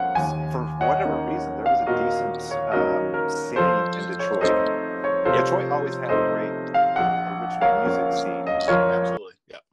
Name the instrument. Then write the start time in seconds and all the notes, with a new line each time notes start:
grand piano
Already playing: F2 A#3 C#4 F4 A#4 C#5 D#5 F5 F#5
0.15 D#2 G#5
0.81 C#5 D#5 F#5
1.05 A#3 C#4 D#4
1.66 F5
1.86 A#2 F#4 A#4 D#5
2.51 C#5
2.72 A#3 C#4 D#4 F#4 A#4 D#5
3.14 A#4
3.56 F2 F4 A4 C5
4.19 C#5
4.41 A3 C4 D#4 A4 C5 D#5
5.04 C#5
5.25 C3 F4 A4 C5
6.09 A3 C4 D#4 A4 C5 D#5
6.74 F5
6.96 A#1 F#5
7.61 A#4 C#5 F5
7.84 F3 A#3 C#4
8.47 D#5
8.68 F2 F4 A#4 C#5